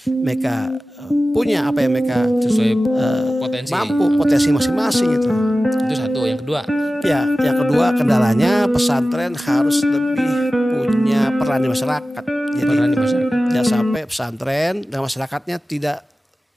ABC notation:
X:1
M:4/4
L:1/8
Q:1/4=86
K:Am
V:1 name="Clean electric guitar"
C2 z D D C B, A, | C2 z D D C B, A, | C2 z D D C B, A, | B,2 z D D C B, A, |
C2 z D D C B, A, |]